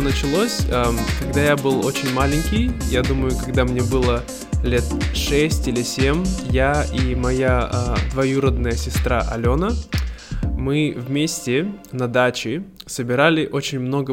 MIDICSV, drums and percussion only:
0, 0, Header, 1, 2, 480
1, 0, Start_track
1, 0, Tempo, 491803
1, 579, Time_signature, 4, 2, 24, 8
1, 13589, End_track
2, 0, Start_track
2, 0, Title_t, "Drums"
2, 98, Note_on_c, 9, 82, 64
2, 99, Note_on_c, 9, 36, 113
2, 100, Note_on_c, 9, 39, 118
2, 103, Note_off_c, 9, 82, 0
2, 103, Note_on_c, 9, 82, 60
2, 197, Note_off_c, 9, 36, 0
2, 198, Note_off_c, 9, 39, 0
2, 200, Note_off_c, 9, 82, 0
2, 227, Note_on_c, 9, 38, 109
2, 227, Note_on_c, 9, 82, 86
2, 228, Note_on_c, 9, 42, 54
2, 231, Note_off_c, 9, 82, 0
2, 231, Note_on_c, 9, 82, 36
2, 324, Note_off_c, 9, 38, 0
2, 325, Note_off_c, 9, 42, 0
2, 329, Note_off_c, 9, 82, 0
2, 339, Note_on_c, 9, 38, 51
2, 339, Note_on_c, 9, 46, 103
2, 340, Note_on_c, 9, 60, 83
2, 437, Note_off_c, 9, 38, 0
2, 437, Note_off_c, 9, 46, 0
2, 438, Note_off_c, 9, 60, 0
2, 467, Note_on_c, 9, 82, 63
2, 469, Note_on_c, 9, 42, 73
2, 472, Note_off_c, 9, 82, 0
2, 472, Note_on_c, 9, 82, 74
2, 566, Note_off_c, 9, 42, 0
2, 569, Note_off_c, 9, 82, 0
2, 578, Note_on_c, 9, 38, 106
2, 578, Note_on_c, 9, 82, 82
2, 579, Note_on_c, 9, 36, 119
2, 583, Note_off_c, 9, 82, 0
2, 583, Note_on_c, 9, 82, 59
2, 676, Note_off_c, 9, 36, 0
2, 676, Note_off_c, 9, 38, 0
2, 681, Note_off_c, 9, 82, 0
2, 699, Note_on_c, 9, 64, 80
2, 707, Note_on_c, 9, 38, 50
2, 708, Note_on_c, 9, 42, 40
2, 712, Note_on_c, 9, 82, 36
2, 797, Note_off_c, 9, 64, 0
2, 804, Note_off_c, 9, 38, 0
2, 806, Note_off_c, 9, 42, 0
2, 809, Note_off_c, 9, 82, 0
2, 811, Note_on_c, 9, 60, 56
2, 819, Note_on_c, 9, 82, 64
2, 820, Note_on_c, 9, 46, 110
2, 821, Note_on_c, 9, 63, 87
2, 908, Note_off_c, 9, 60, 0
2, 916, Note_off_c, 9, 82, 0
2, 917, Note_off_c, 9, 46, 0
2, 919, Note_off_c, 9, 63, 0
2, 947, Note_on_c, 9, 42, 72
2, 951, Note_on_c, 9, 82, 73
2, 1045, Note_off_c, 9, 42, 0
2, 1048, Note_off_c, 9, 82, 0
2, 1059, Note_on_c, 9, 36, 115
2, 1059, Note_on_c, 9, 38, 119
2, 1059, Note_on_c, 9, 39, 125
2, 1059, Note_on_c, 9, 82, 92
2, 1062, Note_off_c, 9, 82, 0
2, 1062, Note_on_c, 9, 82, 60
2, 1156, Note_off_c, 9, 36, 0
2, 1156, Note_off_c, 9, 38, 0
2, 1157, Note_off_c, 9, 39, 0
2, 1159, Note_off_c, 9, 82, 0
2, 1187, Note_on_c, 9, 38, 56
2, 1189, Note_on_c, 9, 60, 89
2, 1190, Note_on_c, 9, 82, 34
2, 1285, Note_off_c, 9, 38, 0
2, 1286, Note_off_c, 9, 60, 0
2, 1288, Note_off_c, 9, 82, 0
2, 1299, Note_on_c, 9, 46, 104
2, 1299, Note_on_c, 9, 82, 71
2, 1397, Note_off_c, 9, 46, 0
2, 1397, Note_off_c, 9, 82, 0
2, 1427, Note_on_c, 9, 42, 71
2, 1430, Note_on_c, 9, 82, 70
2, 1525, Note_off_c, 9, 42, 0
2, 1528, Note_off_c, 9, 82, 0
2, 1539, Note_on_c, 9, 38, 106
2, 1539, Note_on_c, 9, 82, 79
2, 1542, Note_off_c, 9, 82, 0
2, 1542, Note_on_c, 9, 82, 60
2, 1636, Note_off_c, 9, 38, 0
2, 1640, Note_off_c, 9, 82, 0
2, 1659, Note_on_c, 9, 60, 52
2, 1667, Note_on_c, 9, 38, 51
2, 1667, Note_on_c, 9, 42, 56
2, 1670, Note_on_c, 9, 82, 35
2, 1757, Note_off_c, 9, 60, 0
2, 1764, Note_off_c, 9, 42, 0
2, 1765, Note_off_c, 9, 38, 0
2, 1768, Note_off_c, 9, 82, 0
2, 1779, Note_on_c, 9, 46, 107
2, 1779, Note_on_c, 9, 82, 68
2, 1876, Note_off_c, 9, 46, 0
2, 1877, Note_off_c, 9, 82, 0
2, 1907, Note_on_c, 9, 38, 109
2, 1907, Note_on_c, 9, 42, 72
2, 1907, Note_on_c, 9, 82, 83
2, 1911, Note_off_c, 9, 82, 0
2, 1911, Note_on_c, 9, 82, 73
2, 2005, Note_off_c, 9, 38, 0
2, 2005, Note_off_c, 9, 42, 0
2, 2008, Note_off_c, 9, 82, 0
2, 2011, Note_on_c, 9, 60, 79
2, 2019, Note_on_c, 9, 38, 50
2, 2020, Note_on_c, 9, 39, 126
2, 2022, Note_on_c, 9, 82, 62
2, 2108, Note_off_c, 9, 60, 0
2, 2117, Note_off_c, 9, 38, 0
2, 2117, Note_off_c, 9, 39, 0
2, 2120, Note_off_c, 9, 82, 0
2, 2147, Note_on_c, 9, 42, 56
2, 2147, Note_on_c, 9, 82, 65
2, 2150, Note_off_c, 9, 82, 0
2, 2150, Note_on_c, 9, 82, 34
2, 2245, Note_off_c, 9, 42, 0
2, 2248, Note_off_c, 9, 82, 0
2, 2259, Note_on_c, 9, 82, 65
2, 2260, Note_on_c, 9, 46, 105
2, 2262, Note_on_c, 9, 63, 64
2, 2356, Note_off_c, 9, 82, 0
2, 2357, Note_off_c, 9, 46, 0
2, 2359, Note_off_c, 9, 63, 0
2, 2388, Note_on_c, 9, 42, 74
2, 2391, Note_on_c, 9, 82, 75
2, 2485, Note_off_c, 9, 42, 0
2, 2488, Note_off_c, 9, 82, 0
2, 2498, Note_on_c, 9, 82, 90
2, 2499, Note_on_c, 9, 36, 118
2, 2596, Note_off_c, 9, 82, 0
2, 2597, Note_off_c, 9, 36, 0
2, 2619, Note_on_c, 9, 64, 90
2, 2625, Note_on_c, 9, 60, 54
2, 2716, Note_off_c, 9, 64, 0
2, 2723, Note_off_c, 9, 60, 0
2, 2737, Note_on_c, 9, 63, 87
2, 2739, Note_on_c, 9, 38, 58
2, 2739, Note_on_c, 9, 46, 107
2, 2739, Note_on_c, 9, 82, 72
2, 2834, Note_off_c, 9, 63, 0
2, 2837, Note_off_c, 9, 38, 0
2, 2837, Note_off_c, 9, 46, 0
2, 2837, Note_off_c, 9, 82, 0
2, 2867, Note_on_c, 9, 42, 67
2, 2964, Note_off_c, 9, 42, 0
2, 2979, Note_on_c, 9, 36, 115
2, 2979, Note_on_c, 9, 38, 116
2, 2979, Note_on_c, 9, 39, 126
2, 2979, Note_on_c, 9, 82, 91
2, 2984, Note_on_c, 9, 60, 83
2, 3076, Note_off_c, 9, 36, 0
2, 3076, Note_off_c, 9, 38, 0
2, 3076, Note_off_c, 9, 82, 0
2, 3077, Note_off_c, 9, 39, 0
2, 3082, Note_off_c, 9, 60, 0
2, 3219, Note_on_c, 9, 46, 104
2, 3219, Note_on_c, 9, 82, 69
2, 3317, Note_off_c, 9, 46, 0
2, 3317, Note_off_c, 9, 82, 0
2, 3347, Note_on_c, 9, 42, 69
2, 3445, Note_off_c, 9, 42, 0
2, 3456, Note_on_c, 9, 60, 53
2, 3459, Note_on_c, 9, 36, 119
2, 3459, Note_on_c, 9, 82, 87
2, 3553, Note_off_c, 9, 60, 0
2, 3556, Note_off_c, 9, 36, 0
2, 3556, Note_off_c, 9, 82, 0
2, 3587, Note_on_c, 9, 38, 48
2, 3587, Note_on_c, 9, 42, 56
2, 3684, Note_off_c, 9, 38, 0
2, 3684, Note_off_c, 9, 42, 0
2, 3697, Note_on_c, 9, 63, 64
2, 3698, Note_on_c, 9, 46, 111
2, 3699, Note_on_c, 9, 82, 72
2, 3795, Note_off_c, 9, 63, 0
2, 3796, Note_off_c, 9, 46, 0
2, 3796, Note_off_c, 9, 82, 0
2, 3823, Note_on_c, 9, 60, 78
2, 3826, Note_on_c, 9, 42, 70
2, 3827, Note_on_c, 9, 38, 56
2, 3921, Note_off_c, 9, 60, 0
2, 3924, Note_off_c, 9, 38, 0
2, 3924, Note_off_c, 9, 42, 0
2, 3939, Note_on_c, 9, 36, 118
2, 3939, Note_on_c, 9, 38, 117
2, 3939, Note_on_c, 9, 39, 125
2, 3939, Note_on_c, 9, 82, 91
2, 4036, Note_off_c, 9, 36, 0
2, 4036, Note_off_c, 9, 38, 0
2, 4036, Note_off_c, 9, 39, 0
2, 4036, Note_off_c, 9, 82, 0
2, 4066, Note_on_c, 9, 42, 52
2, 4067, Note_on_c, 9, 38, 51
2, 4164, Note_off_c, 9, 42, 0
2, 4165, Note_off_c, 9, 38, 0
2, 4178, Note_on_c, 9, 46, 105
2, 4179, Note_on_c, 9, 82, 69
2, 4276, Note_off_c, 9, 46, 0
2, 4277, Note_off_c, 9, 82, 0
2, 4307, Note_on_c, 9, 42, 71
2, 4309, Note_on_c, 9, 60, 58
2, 4404, Note_off_c, 9, 42, 0
2, 4407, Note_off_c, 9, 60, 0
2, 4419, Note_on_c, 9, 36, 121
2, 4419, Note_on_c, 9, 82, 88
2, 4516, Note_off_c, 9, 82, 0
2, 4517, Note_off_c, 9, 36, 0
2, 4544, Note_on_c, 9, 64, 86
2, 4546, Note_on_c, 9, 38, 44
2, 4642, Note_off_c, 9, 64, 0
2, 4644, Note_off_c, 9, 38, 0
2, 4658, Note_on_c, 9, 46, 111
2, 4658, Note_on_c, 9, 63, 102
2, 4659, Note_on_c, 9, 82, 68
2, 4660, Note_on_c, 9, 60, 82
2, 4756, Note_off_c, 9, 46, 0
2, 4756, Note_off_c, 9, 63, 0
2, 4756, Note_off_c, 9, 82, 0
2, 4758, Note_off_c, 9, 60, 0
2, 4787, Note_on_c, 9, 42, 67
2, 4884, Note_off_c, 9, 42, 0
2, 4898, Note_on_c, 9, 38, 117
2, 4898, Note_on_c, 9, 82, 88
2, 4899, Note_on_c, 9, 36, 124
2, 4899, Note_on_c, 9, 39, 127
2, 4996, Note_off_c, 9, 38, 0
2, 4996, Note_off_c, 9, 39, 0
2, 4996, Note_off_c, 9, 82, 0
2, 4997, Note_off_c, 9, 36, 0
2, 5027, Note_on_c, 9, 38, 52
2, 5124, Note_off_c, 9, 38, 0
2, 5139, Note_on_c, 9, 46, 107
2, 5139, Note_on_c, 9, 82, 67
2, 5149, Note_on_c, 9, 60, 51
2, 5236, Note_off_c, 9, 46, 0
2, 5236, Note_off_c, 9, 82, 0
2, 5246, Note_off_c, 9, 60, 0
2, 5267, Note_on_c, 9, 42, 65
2, 5365, Note_off_c, 9, 42, 0
2, 5379, Note_on_c, 9, 36, 126
2, 5379, Note_on_c, 9, 82, 86
2, 5476, Note_off_c, 9, 82, 0
2, 5477, Note_off_c, 9, 36, 0
2, 5501, Note_on_c, 9, 60, 85
2, 5507, Note_on_c, 9, 42, 52
2, 5599, Note_off_c, 9, 60, 0
2, 5604, Note_off_c, 9, 42, 0
2, 5619, Note_on_c, 9, 46, 115
2, 5619, Note_on_c, 9, 82, 70
2, 5717, Note_off_c, 9, 46, 0
2, 5717, Note_off_c, 9, 82, 0
2, 5747, Note_on_c, 9, 42, 65
2, 5844, Note_off_c, 9, 42, 0
2, 5859, Note_on_c, 9, 38, 117
2, 5859, Note_on_c, 9, 39, 126
2, 5859, Note_on_c, 9, 82, 91
2, 5860, Note_on_c, 9, 36, 125
2, 5956, Note_off_c, 9, 38, 0
2, 5956, Note_off_c, 9, 82, 0
2, 5957, Note_off_c, 9, 36, 0
2, 5957, Note_off_c, 9, 39, 0
2, 5987, Note_on_c, 9, 42, 53
2, 5988, Note_off_c, 9, 42, 0
2, 5988, Note_on_c, 9, 42, 46
2, 5994, Note_on_c, 9, 60, 57
2, 6085, Note_off_c, 9, 42, 0
2, 6092, Note_off_c, 9, 60, 0
2, 6098, Note_on_c, 9, 63, 66
2, 6099, Note_on_c, 9, 46, 108
2, 6100, Note_on_c, 9, 38, 57
2, 6100, Note_on_c, 9, 82, 69
2, 6196, Note_off_c, 9, 46, 0
2, 6196, Note_off_c, 9, 63, 0
2, 6197, Note_off_c, 9, 38, 0
2, 6197, Note_off_c, 9, 82, 0
2, 6227, Note_on_c, 9, 42, 69
2, 6228, Note_off_c, 9, 42, 0
2, 6228, Note_on_c, 9, 42, 45
2, 6325, Note_off_c, 9, 42, 0
2, 6340, Note_on_c, 9, 36, 123
2, 6437, Note_off_c, 9, 36, 0
2, 6579, Note_on_c, 9, 46, 115
2, 6676, Note_off_c, 9, 46, 0
2, 6707, Note_on_c, 9, 42, 64
2, 6805, Note_off_c, 9, 42, 0
2, 6820, Note_on_c, 9, 36, 121
2, 6820, Note_on_c, 9, 39, 121
2, 6917, Note_off_c, 9, 36, 0
2, 6917, Note_off_c, 9, 39, 0
2, 7059, Note_on_c, 9, 46, 108
2, 7157, Note_off_c, 9, 46, 0
2, 7187, Note_on_c, 9, 42, 65
2, 7285, Note_off_c, 9, 42, 0
2, 7300, Note_on_c, 9, 36, 126
2, 7397, Note_off_c, 9, 36, 0
2, 7427, Note_on_c, 9, 42, 51
2, 7525, Note_off_c, 9, 42, 0
2, 7538, Note_on_c, 9, 46, 117
2, 7636, Note_off_c, 9, 46, 0
2, 7666, Note_on_c, 9, 42, 64
2, 7764, Note_off_c, 9, 42, 0
2, 7779, Note_on_c, 9, 39, 122
2, 7780, Note_on_c, 9, 36, 124
2, 7876, Note_off_c, 9, 39, 0
2, 7877, Note_off_c, 9, 36, 0
2, 7907, Note_on_c, 9, 42, 51
2, 8004, Note_off_c, 9, 42, 0
2, 8018, Note_on_c, 9, 46, 115
2, 8116, Note_off_c, 9, 46, 0
2, 8147, Note_on_c, 9, 42, 67
2, 8245, Note_off_c, 9, 42, 0
2, 8260, Note_on_c, 9, 36, 121
2, 8357, Note_off_c, 9, 36, 0
2, 8499, Note_on_c, 9, 46, 113
2, 8596, Note_off_c, 9, 46, 0
2, 8627, Note_on_c, 9, 42, 61
2, 8724, Note_off_c, 9, 42, 0
2, 8739, Note_on_c, 9, 36, 122
2, 8739, Note_on_c, 9, 39, 120
2, 8837, Note_off_c, 9, 36, 0
2, 8837, Note_off_c, 9, 39, 0
2, 8867, Note_on_c, 9, 42, 34
2, 8964, Note_off_c, 9, 42, 0
2, 8979, Note_on_c, 9, 46, 106
2, 9077, Note_off_c, 9, 46, 0
2, 9108, Note_on_c, 9, 42, 62
2, 9205, Note_off_c, 9, 42, 0
2, 9219, Note_on_c, 9, 36, 126
2, 9317, Note_off_c, 9, 36, 0
2, 9347, Note_on_c, 9, 42, 49
2, 9445, Note_off_c, 9, 42, 0
2, 9459, Note_on_c, 9, 46, 110
2, 9556, Note_off_c, 9, 46, 0
2, 9587, Note_on_c, 9, 42, 63
2, 9685, Note_off_c, 9, 42, 0
2, 9699, Note_on_c, 9, 36, 125
2, 9699, Note_on_c, 9, 39, 119
2, 9797, Note_off_c, 9, 36, 0
2, 9797, Note_off_c, 9, 39, 0
2, 9828, Note_on_c, 9, 42, 50
2, 9925, Note_off_c, 9, 42, 0
2, 9939, Note_on_c, 9, 46, 109
2, 10036, Note_off_c, 9, 46, 0
2, 10067, Note_on_c, 9, 42, 67
2, 10165, Note_off_c, 9, 42, 0
2, 10179, Note_on_c, 9, 36, 104
2, 10277, Note_off_c, 9, 36, 0
2, 13589, End_track
0, 0, End_of_file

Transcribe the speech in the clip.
началось, э, когда я был очень маленький, я думаю, когда мне было лет 6 или 7, я и моя э, двоюродная сестра Алена, мы вместе на даче собирали очень много